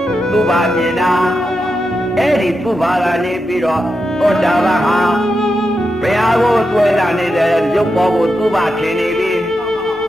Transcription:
0.07 B1 B4
0.13 A4
0.21 B4
0.29 F#2
0.54 F#3
0.75 B3
0.98 D4 F#4
1.22 F#4
1.46 D4
1.69 B3
1.91 B1
2.14 F#2
2.36 F#3
2.57 B3
2.81 D4
3.05 F#4
3.29 D4
3.52 B3
3.75 B1 D#4
4.00 F#2
4.29 F#3
4.55 A3
4.82 B3 G#4
5.06 A3
5.29 B3
5.53 A3
5.77 E2 F#4
6.03 B2
6.28 E3
6.51 G#3
6.77 D4
7.03 E4
7.29 D4 G#4
7.54 G#3
7.77 A1 E3 A3 C#4
7.83 A4

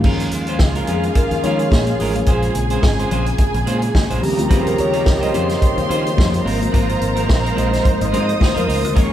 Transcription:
0.04 D#2 C#3 D#3 F3 G#3 A#3 C#4 F4 G#4 A#4 F5, kick, crash, muted conga
0.20 closed hi-hat
0.31 D#2, muted clean electric guitar stroke, closed hi-hat
0.47 G#3 C#4 F4 C5, closed hi-hat
0.59 C#2, kick, snare, high conga
0.75 G#3 C#4 F4 A#4, closed hi-hat
0.87 F2 G#3 C#4 F4 G#4 A#4, closed hi-hat, muted conga
1.03 muted clean electric guitar stroke, closed hi-hat
1.15 A#4, kick, closed hi-hat
1.31 D#2, muted clean electric guitar stroke, closed hi-hat
1.43 D#3 F3 G#3 C#4 F4 A#4 C#5, closed hi-hat, muted conga
1.59 muted clean electric guitar stroke, closed hi-hat
1.71 A#2, kick, snare, high conga
1.87 muted clean electric guitar stroke, closed hi-hat
1.99 A1 G#3 C#4 F4 G#4 A#4, open hi-hat
2.15 muted clean electric guitar stroke, closed hi-hat, high conga
2.26 A#1 G#3 A#3 C#4 F4 G#4 C5 G#5, kick, closed hi-hat, muted conga
2.42 closed hi-hat
2.54 A#1 C#3 G#3 C4, muted clean electric guitar stroke, closed hi-hat
2.70 G#3 C#4 F4 C5, closed hi-hat
2.83 G#1, muted clean electric guitar stroke, kick, snare, high conga
2.99 G#3 C#4 F4 C5, closed hi-hat
3.11 A#1 G#3 C#4 F4 C5, closed hi-hat, low conga
3.26 muted clean electric guitar stroke, closed hi-hat
3.38 kick, closed hi-hat, low conga
3.54 A#1, muted clean electric guitar stroke, closed hi-hat
3.66 A#2 G#3 C#4 F4 C5, closed hi-hat, muted conga, low conga
3.82 muted clean electric guitar stroke, closed hi-hat
3.95 muted clean electric guitar stroke, kick, snare, high conga
4.10 A#1 G#3 C#4 F4 C5, closed hi-hat
4.21 D#2 C#3 D#3 F3 G3 C4 D#4 F4 G4 A#4 A#5, muted clean electric guitar stroke, open hi-hat
4.38 D2 F4, muted clean electric guitar stroke, closed hi-hat, high conga
4.49 D#2 F#3 C4 E4 G4 B4, kick, closed hi-hat, muted conga
4.60 G3 C#4 F4 C5
4.67 A#4, closed hi-hat
4.78 D#2 C#5, muted clean electric guitar stroke, closed hi-hat
4.93 G3 C#4 F4 C#5, closed hi-hat
5.05 C#2, muted clean electric guitar stroke, kick, snare, high conga
5.21 G3 C#4 F4 C5 D#5, closed hi-hat
5.33 F2 G3 C#4 F4 C5 C6, closed hi-hat, muted conga
5.49 muted clean electric guitar stroke, snare, closed hi-hat
5.62 kick, closed hi-hat
5.77 D#2, muted clean electric guitar stroke, closed hi-hat
5.89 D#3 G3 C#4 F4 C5, closed hi-hat, muted conga
6.05 muted clean electric guitar stroke, closed hi-hat
6.17 F2, kick, snare, high conga
6.32 muted clean electric guitar stroke, closed hi-hat
6.44 G#1 F3 G#3 A#3 C4 D#4 F4 A#4 C5 A#5, open hi-hat
6.60 muted clean electric guitar stroke, closed hi-hat, high conga
6.72 G#1 G#3 C4 F4 A#4, kick, closed hi-hat, muted conga
6.89 closed hi-hat
7.00 G#1, muted clean electric guitar stroke, closed hi-hat
7.16 G#3 C4 F4 A#4, closed hi-hat
7.28 A#1, muted clean electric guitar stroke, kick, snare, high conga
7.44 G#3 C4 F4 A#4, closed hi-hat
7.56 A#1 G#3 C4 F4 A#4 D#5, closed hi-hat, muted conga, low conga
7.71 C5, muted clean electric guitar stroke, snare, closed hi-hat
7.85 C5, kick, closed hi-hat, low conga
8.00 G#1 D#5, muted clean electric guitar stroke, closed hi-hat
8.12 G#2 G#3 C4 F4 A#4 C5 D#5 D#6, closed hi-hat, muted conga, low conga
8.28 muted clean electric guitar stroke, closed hi-hat
8.39 muted clean electric guitar stroke, kick, snare, high conga
8.54 F2 G#3 C4 F4 A#4, closed hi-hat
8.67 C#2 G#3 C4 F4 A#4, open hi-hat
8.82 D2, muted clean electric guitar stroke, closed hi-hat, high conga
8.94 D#2 C#3 D#3 F3 G#3 A#3 C#4 F4 G#4 A#4 C#5 C#6, kick, closed hi-hat, muted conga

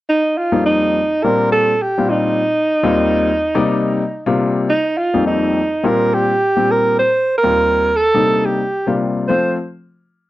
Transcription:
0.09 D#4
0.38 F4
0.52 F2 G3 A#3 C4 D#4
0.66 D#4
1.23 A#2 G3 C4 D4 F4 A#4
1.52 A4
1.82 G4
1.98 A#2 G3 C4 D4 F4
2.10 D#4
2.83 D#2 G3 A#3 C4 F4
3.55 C3 G3 A#3 D#4 D5
4.26 C3 G3 A#3 D4 F4
4.69 D#4
4.97 F4
5.14 F2 G3 A#3 C4 D#4
5.27 D#4
5.83 A#2 G3 C4 D4 F4 A#4
6.14 G4
6.56 A#2 G3 C4 D4 G4
6.71 A#4
6.99 C5
7.37 A#4
7.43 D#2 G3 A#3 C4 F4
7.96 A4
8.14 C3 G3 A#3 D4 D#4
8.46 G4
8.87 C3 G3 A#3 D4 F4
9.28 F3 A3 C4 F4 C5

